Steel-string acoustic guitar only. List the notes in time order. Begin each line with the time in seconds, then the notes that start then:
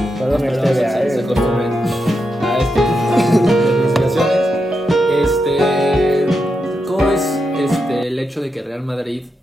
Already playing: G#4
2.43 F4
2.78 G#4
3.49 A#4
4.20 C#5
4.91 A#4
5.61 G#4
5.97 F#4